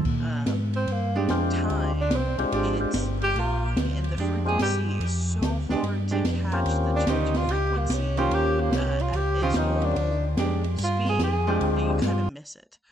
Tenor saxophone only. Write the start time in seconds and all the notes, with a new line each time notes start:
0.76 C4
0.92 A#3
2.01 D4
2.16 C4
3.23 G4
3.39 F4
4.48 G#4
4.62 G4
6.96 D4
7.10 D#4
7.36 F4
7.51 G4
7.78 A#3
7.93 C#4
8.18 F4
8.34 G4
8.60 A#3
8.76 C#4
9.01 F4
9.16 G4
9.43 F4
9.58 D#4
9.85 D4
10.83 F4
11.09 G#4
11.23 G#4
12.06 F4